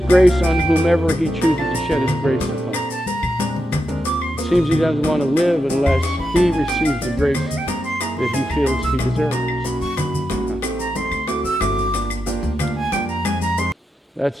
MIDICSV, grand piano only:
0, 0, Header, 1, 2, 480
1, 0, Start_track
1, 0, Tempo, 328587
1, 152, Time_signature, 4, 2, 24, 8
1, 20044, End_track
2, 0, Start_track
2, 0, Title_t, "Grand piano"
2, 0, Program_c, 0, 0
2, 125, Note_on_c, 0, 58, 79
2, 128, Note_on_c, 0, 67, 89
2, 129, Note_on_c, 0, 62, 71
2, 129, Note_on_c, 0, 63, 66
2, 908, Note_off_c, 0, 58, 0
2, 909, Note_off_c, 0, 62, 0
2, 909, Note_off_c, 0, 67, 0
2, 910, Note_off_c, 0, 63, 0
2, 1102, Note_on_c, 0, 60, 68
2, 1103, Note_on_c, 0, 57, 81
2, 1103, Note_on_c, 0, 63, 69
2, 1105, Note_on_c, 0, 67, 94
2, 1612, Note_off_c, 0, 60, 0
2, 1613, Note_off_c, 0, 57, 0
2, 1613, Note_off_c, 0, 63, 0
2, 1614, Note_off_c, 0, 67, 0
2, 1831, Note_on_c, 0, 60, 71
2, 1832, Note_on_c, 0, 57, 80
2, 1836, Note_on_c, 0, 63, 72
2, 1837, Note_on_c, 0, 67, 90
2, 2001, Note_off_c, 0, 60, 0
2, 2002, Note_off_c, 0, 57, 0
2, 2003, Note_off_c, 0, 63, 0
2, 2004, Note_off_c, 0, 67, 0
2, 2063, Note_on_c, 0, 60, 61
2, 2064, Note_on_c, 0, 62, 66
2, 2067, Note_on_c, 0, 57, 82
2, 2072, Note_on_c, 0, 65, 74
2, 2237, Note_off_c, 0, 60, 0
2, 2238, Note_off_c, 0, 62, 0
2, 2239, Note_off_c, 0, 57, 0
2, 2241, Note_off_c, 0, 65, 0
2, 2314, Note_on_c, 0, 57, 84
2, 2314, Note_on_c, 0, 60, 82
2, 2317, Note_on_c, 0, 62, 80
2, 2318, Note_on_c, 0, 65, 91
2, 2651, Note_off_c, 0, 57, 0
2, 2651, Note_off_c, 0, 60, 0
2, 2653, Note_off_c, 0, 62, 0
2, 2653, Note_off_c, 0, 65, 0
2, 2787, Note_on_c, 0, 60, 77
2, 2788, Note_on_c, 0, 57, 76
2, 2791, Note_on_c, 0, 62, 72
2, 2792, Note_on_c, 0, 65, 89
2, 3128, Note_off_c, 0, 57, 0
2, 3128, Note_off_c, 0, 60, 0
2, 3130, Note_off_c, 0, 62, 0
2, 3130, Note_off_c, 0, 65, 0
2, 3267, Note_on_c, 0, 60, 78
2, 3269, Note_on_c, 0, 57, 92
2, 3269, Note_on_c, 0, 65, 102
2, 3270, Note_on_c, 0, 62, 82
2, 3524, Note_off_c, 0, 60, 0
2, 3525, Note_off_c, 0, 57, 0
2, 3525, Note_off_c, 0, 62, 0
2, 3525, Note_off_c, 0, 65, 0
2, 3631, Note_on_c, 0, 57, 86
2, 3631, Note_on_c, 0, 60, 81
2, 3632, Note_on_c, 0, 67, 98
2, 3633, Note_on_c, 0, 62, 78
2, 4307, Note_off_c, 0, 57, 0
2, 4307, Note_off_c, 0, 60, 0
2, 4307, Note_off_c, 0, 67, 0
2, 4308, Note_off_c, 0, 62, 0
2, 4954, Note_on_c, 0, 60, 67
2, 4955, Note_on_c, 0, 62, 74
2, 4957, Note_on_c, 0, 56, 82
2, 4958, Note_on_c, 0, 67, 86
2, 5461, Note_off_c, 0, 60, 0
2, 5462, Note_off_c, 0, 62, 0
2, 5463, Note_off_c, 0, 56, 0
2, 5463, Note_off_c, 0, 67, 0
2, 5669, Note_on_c, 0, 56, 85
2, 5673, Note_on_c, 0, 60, 74
2, 5673, Note_on_c, 0, 62, 72
2, 5673, Note_on_c, 0, 70, 90
2, 5843, Note_off_c, 0, 56, 0
2, 5845, Note_off_c, 0, 60, 0
2, 5845, Note_off_c, 0, 62, 0
2, 5845, Note_off_c, 0, 70, 0
2, 5914, Note_on_c, 0, 58, 63
2, 5916, Note_on_c, 0, 65, 59
2, 5918, Note_on_c, 0, 60, 60
2, 5918, Note_on_c, 0, 67, 76
2, 6254, Note_off_c, 0, 58, 0
2, 6255, Note_off_c, 0, 65, 0
2, 6256, Note_off_c, 0, 60, 0
2, 6256, Note_off_c, 0, 67, 0
2, 6397, Note_on_c, 0, 58, 73
2, 6399, Note_on_c, 0, 70, 73
2, 6400, Note_on_c, 0, 65, 65
2, 6401, Note_on_c, 0, 60, 66
2, 6736, Note_off_c, 0, 58, 0
2, 6737, Note_off_c, 0, 70, 0
2, 6738, Note_off_c, 0, 60, 0
2, 6738, Note_off_c, 0, 65, 0
2, 6881, Note_on_c, 0, 58, 75
2, 6882, Note_on_c, 0, 60, 64
2, 6884, Note_on_c, 0, 65, 68
2, 6886, Note_on_c, 0, 67, 78
2, 7219, Note_off_c, 0, 58, 0
2, 7219, Note_off_c, 0, 60, 0
2, 7220, Note_off_c, 0, 65, 0
2, 7221, Note_off_c, 0, 67, 0
2, 7354, Note_on_c, 0, 65, 78
2, 7358, Note_on_c, 0, 60, 85
2, 7358, Note_on_c, 0, 67, 97
2, 7359, Note_on_c, 0, 58, 94
2, 7696, Note_off_c, 0, 65, 0
2, 7697, Note_off_c, 0, 60, 0
2, 7698, Note_off_c, 0, 58, 0
2, 7698, Note_off_c, 0, 67, 0
2, 7831, Note_on_c, 0, 67, 86
2, 7833, Note_on_c, 0, 61, 82
2, 7833, Note_on_c, 0, 63, 76
2, 7836, Note_on_c, 0, 64, 75
2, 8175, Note_off_c, 0, 67, 0
2, 8176, Note_off_c, 0, 61, 0
2, 8176, Note_off_c, 0, 63, 0
2, 8177, Note_off_c, 0, 64, 0
2, 8318, Note_on_c, 0, 61, 91
2, 8321, Note_on_c, 0, 63, 76
2, 8321, Note_on_c, 0, 64, 84
2, 8325, Note_on_c, 0, 67, 93
2, 8659, Note_off_c, 0, 61, 0
2, 8660, Note_off_c, 0, 63, 0
2, 8660, Note_off_c, 0, 64, 0
2, 8662, Note_off_c, 0, 67, 0
2, 8799, Note_on_c, 0, 61, 77
2, 8802, Note_on_c, 0, 63, 65
2, 8803, Note_on_c, 0, 64, 58
2, 8804, Note_on_c, 0, 67, 85
2, 9139, Note_off_c, 0, 61, 0
2, 9141, Note_off_c, 0, 63, 0
2, 9141, Note_off_c, 0, 64, 0
2, 9142, Note_off_c, 0, 67, 0
2, 9283, Note_on_c, 0, 61, 74
2, 9283, Note_on_c, 0, 63, 71
2, 9286, Note_on_c, 0, 64, 65
2, 9286, Note_on_c, 0, 67, 83
2, 9622, Note_off_c, 0, 61, 0
2, 9622, Note_off_c, 0, 63, 0
2, 9623, Note_off_c, 0, 64, 0
2, 9623, Note_off_c, 0, 67, 0
2, 9765, Note_on_c, 0, 58, 69
2, 9765, Note_on_c, 0, 60, 62
2, 9767, Note_on_c, 0, 67, 76
2, 9770, Note_on_c, 0, 63, 64
2, 10103, Note_off_c, 0, 58, 0
2, 10103, Note_off_c, 0, 60, 0
2, 10104, Note_off_c, 0, 67, 0
2, 10106, Note_off_c, 0, 63, 0
2, 10249, Note_on_c, 0, 58, 75
2, 10249, Note_on_c, 0, 60, 69
2, 10250, Note_on_c, 0, 63, 63
2, 10250, Note_on_c, 0, 67, 89
2, 10585, Note_off_c, 0, 58, 0
2, 10585, Note_off_c, 0, 60, 0
2, 10585, Note_off_c, 0, 67, 0
2, 10586, Note_off_c, 0, 63, 0
2, 10721, Note_on_c, 0, 60, 65
2, 10724, Note_on_c, 0, 58, 64
2, 10725, Note_on_c, 0, 63, 70
2, 10728, Note_on_c, 0, 67, 77
2, 11061, Note_off_c, 0, 60, 0
2, 11063, Note_off_c, 0, 58, 0
2, 11064, Note_off_c, 0, 63, 0
2, 11065, Note_off_c, 0, 67, 0
2, 11210, Note_on_c, 0, 58, 76
2, 11210, Note_on_c, 0, 67, 86
2, 11211, Note_on_c, 0, 63, 71
2, 11213, Note_on_c, 0, 60, 66
2, 11546, Note_off_c, 0, 58, 0
2, 11546, Note_off_c, 0, 63, 0
2, 11546, Note_off_c, 0, 67, 0
2, 11547, Note_off_c, 0, 60, 0
2, 11698, Note_on_c, 0, 63, 59
2, 11699, Note_on_c, 0, 58, 67
2, 11702, Note_on_c, 0, 68, 80
2, 11703, Note_on_c, 0, 64, 64
2, 12030, Note_off_c, 0, 58, 0
2, 12030, Note_off_c, 0, 63, 0
2, 12031, Note_off_c, 0, 68, 0
2, 12032, Note_off_c, 0, 64, 0
2, 12173, Note_on_c, 0, 58, 67
2, 12173, Note_on_c, 0, 64, 68
2, 12174, Note_on_c, 0, 63, 68
2, 12177, Note_on_c, 0, 68, 84
2, 12507, Note_off_c, 0, 58, 0
2, 12507, Note_off_c, 0, 64, 0
2, 12508, Note_off_c, 0, 63, 0
2, 12509, Note_off_c, 0, 68, 0
2, 12650, Note_on_c, 0, 58, 74
2, 12652, Note_on_c, 0, 64, 66
2, 12653, Note_on_c, 0, 63, 64
2, 12655, Note_on_c, 0, 68, 83
2, 12985, Note_off_c, 0, 58, 0
2, 12987, Note_off_c, 0, 63, 0
2, 12987, Note_off_c, 0, 64, 0
2, 12988, Note_off_c, 0, 68, 0
2, 13130, Note_on_c, 0, 58, 76
2, 13131, Note_on_c, 0, 63, 68
2, 13133, Note_on_c, 0, 64, 65
2, 13133, Note_on_c, 0, 68, 78
2, 13465, Note_off_c, 0, 58, 0
2, 13465, Note_off_c, 0, 63, 0
2, 13467, Note_off_c, 0, 64, 0
2, 13467, Note_off_c, 0, 68, 0
2, 13615, Note_on_c, 0, 58, 71
2, 13617, Note_on_c, 0, 66, 80
2, 13618, Note_on_c, 0, 61, 61
2, 13620, Note_on_c, 0, 63, 68
2, 13947, Note_off_c, 0, 58, 0
2, 13948, Note_off_c, 0, 66, 0
2, 13949, Note_off_c, 0, 61, 0
2, 13950, Note_off_c, 0, 63, 0
2, 14095, Note_on_c, 0, 63, 66
2, 14098, Note_on_c, 0, 61, 71
2, 14099, Note_on_c, 0, 66, 82
2, 14100, Note_on_c, 0, 58, 79
2, 14427, Note_off_c, 0, 63, 0
2, 14428, Note_off_c, 0, 61, 0
2, 14429, Note_off_c, 0, 58, 0
2, 14429, Note_off_c, 0, 66, 0
2, 14573, Note_on_c, 0, 58, 66
2, 14573, Note_on_c, 0, 61, 58
2, 14573, Note_on_c, 0, 63, 72
2, 14575, Note_on_c, 0, 66, 79
2, 14905, Note_off_c, 0, 58, 0
2, 14905, Note_off_c, 0, 61, 0
2, 14905, Note_off_c, 0, 63, 0
2, 14906, Note_off_c, 0, 66, 0
2, 15042, Note_on_c, 0, 61, 66
2, 15043, Note_on_c, 0, 58, 80
2, 15047, Note_on_c, 0, 63, 62
2, 15047, Note_on_c, 0, 66, 91
2, 15379, Note_off_c, 0, 61, 0
2, 15380, Note_off_c, 0, 58, 0
2, 15382, Note_off_c, 0, 63, 0
2, 15382, Note_off_c, 0, 66, 0
2, 15520, Note_on_c, 0, 60, 87
2, 15520, Note_on_c, 0, 63, 77
2, 15521, Note_on_c, 0, 57, 87
2, 15523, Note_on_c, 0, 67, 101
2, 15857, Note_off_c, 0, 60, 0
2, 15858, Note_off_c, 0, 57, 0
2, 15858, Note_off_c, 0, 63, 0
2, 15859, Note_off_c, 0, 67, 0
2, 16002, Note_on_c, 0, 60, 68
2, 16003, Note_on_c, 0, 57, 71
2, 16006, Note_on_c, 0, 67, 83
2, 16007, Note_on_c, 0, 63, 71
2, 16338, Note_off_c, 0, 57, 0
2, 16338, Note_off_c, 0, 60, 0
2, 16340, Note_off_c, 0, 63, 0
2, 16340, Note_off_c, 0, 67, 0
2, 16472, Note_on_c, 0, 60, 67
2, 16474, Note_on_c, 0, 66, 80
2, 16475, Note_on_c, 0, 57, 73
2, 16476, Note_on_c, 0, 64, 61
2, 16813, Note_off_c, 0, 60, 0
2, 16813, Note_off_c, 0, 66, 0
2, 16814, Note_off_c, 0, 57, 0
2, 16814, Note_off_c, 0, 64, 0
2, 16958, Note_on_c, 0, 60, 67
2, 16961, Note_on_c, 0, 57, 77
2, 16964, Note_on_c, 0, 64, 70
2, 16964, Note_on_c, 0, 66, 86
2, 17295, Note_off_c, 0, 60, 0
2, 17296, Note_off_c, 0, 57, 0
2, 17298, Note_off_c, 0, 64, 0
2, 17298, Note_off_c, 0, 66, 0
2, 17437, Note_on_c, 0, 58, 75
2, 17437, Note_on_c, 0, 62, 68
2, 17443, Note_on_c, 0, 65, 65
2, 17443, Note_on_c, 0, 67, 75
2, 17773, Note_off_c, 0, 58, 0
2, 17774, Note_off_c, 0, 62, 0
2, 17776, Note_off_c, 0, 65, 0
2, 17777, Note_off_c, 0, 67, 0
2, 17912, Note_on_c, 0, 58, 96
2, 17916, Note_on_c, 0, 62, 87
2, 17917, Note_on_c, 0, 65, 79
2, 17919, Note_on_c, 0, 67, 111
2, 18251, Note_off_c, 0, 58, 0
2, 18253, Note_off_c, 0, 62, 0
2, 18253, Note_off_c, 0, 65, 0
2, 18254, Note_off_c, 0, 67, 0
2, 18403, Note_on_c, 0, 58, 71
2, 18405, Note_on_c, 0, 62, 70
2, 18405, Note_on_c, 0, 65, 67
2, 18408, Note_on_c, 0, 67, 78
2, 18735, Note_off_c, 0, 58, 0
2, 18736, Note_off_c, 0, 62, 0
2, 18736, Note_off_c, 0, 65, 0
2, 18738, Note_off_c, 0, 67, 0
2, 18885, Note_on_c, 0, 67, 84
2, 18886, Note_on_c, 0, 62, 68
2, 18887, Note_on_c, 0, 58, 86
2, 18889, Note_on_c, 0, 65, 71
2, 19216, Note_off_c, 0, 62, 0
2, 19216, Note_off_c, 0, 67, 0
2, 19217, Note_off_c, 0, 58, 0
2, 19218, Note_off_c, 0, 65, 0
2, 19359, Note_on_c, 0, 67, 80
2, 19360, Note_on_c, 0, 56, 73
2, 19362, Note_on_c, 0, 60, 60
2, 19365, Note_on_c, 0, 63, 64
2, 19692, Note_off_c, 0, 56, 0
2, 19692, Note_off_c, 0, 67, 0
2, 19693, Note_off_c, 0, 60, 0
2, 19695, Note_off_c, 0, 63, 0
2, 19839, Note_on_c, 0, 60, 69
2, 19841, Note_on_c, 0, 56, 84
2, 19844, Note_on_c, 0, 63, 74
2, 19844, Note_on_c, 0, 67, 79
2, 20044, Note_off_c, 0, 56, 0
2, 20044, Note_off_c, 0, 60, 0
2, 20044, Note_off_c, 0, 63, 0
2, 20044, Note_off_c, 0, 67, 0
2, 20044, End_track
0, 0, End_of_file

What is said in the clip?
grace on whomever he chooses to shed his grace upon. It seems he doesn't want to live unless he receives the grace that he feels he deserves. Huh. That's